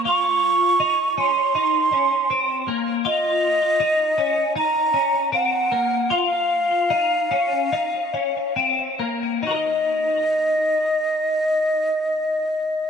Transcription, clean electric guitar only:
X:1
M:4/4
L:1/8
Q:1/4=76
K:Db
V:1 name="Clean electric guitar"
F2 E D E D C B, | F2 E D E D C B, | F2 E D E D C B, | [EGBe]8 |]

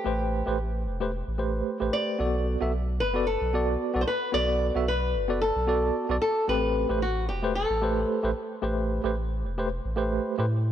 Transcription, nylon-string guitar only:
X:1
M:4/4
L:1/16
Q:"Swing 16ths" 1/4=112
K:Ador
V:1 name="Nylon-string guitar"
G6 z8 d2- | d6 B2 A4- A3/2 c/2 B2 | d4 B4 A6 A2 | B4 F2 G2 A8- |
A12 z4 |]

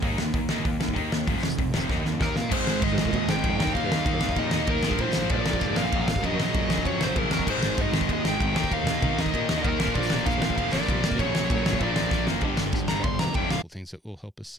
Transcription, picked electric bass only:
X:1
M:4/4
L:1/8
Q:1/4=194
K:Eblyd
V:1 name="Picked electric bass" clef=bass
E,, E,, E,, E,, E,, E,, E,, E,, | F,,, F,,, F,,, F,,, E,, E,, E,, B,, | [K:Ablyd] A,,, A,,, A,,, A,,, E,, A,,, F,, E,, | E,, E,, E, E,, B,, E,, E,, B,,, |
B,,, B,,, B,,, B,,, F,,, B,,, B,,, A,,, | B,,, B,,, B,, B,,, F,, B,,, B,,, F,, | A,,, A,,, A,,, A,,, E,, A,,, A,,, E,, | E,, E,, E, E,, B,, E,, E,, B,,, |
B,,, B,,, B,,, B,,, F,,, B,,, B,,, A,,, | B,,, B,,, B,, B,,, B,,, B,,, B,,, _G,,, | [K:Gm] G,,, G,,, G,,, G,,, G,,, F,, F,,, C,, |]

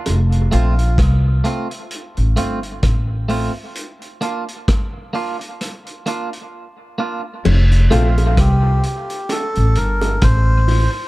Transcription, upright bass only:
X:1
M:4/4
L:1/16
Q:"Swing 16ths" 1/4=65
K:F
V:1 name="Upright bass" clef=bass
F,,,2 B,,,2 C,,2 z3 A,,, G,,,2 A,,,3 z | z16 | F,,,2 B,,,2 C,,2 z3 A,,, G,,,2 A,,,3 z |]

